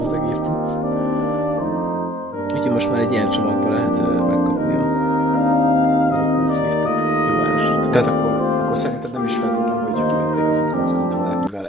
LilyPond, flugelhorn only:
\new Staff \with { instrumentName = "Flugelhorn" } { \time 3/4 \key c \dorian \tempo 4 = 78 c'4 d'4 ees'8 r8 | d'2. | ees'2 ees'4 | f'2 f'8 r8 |
f'4 ees'4 d'4 | }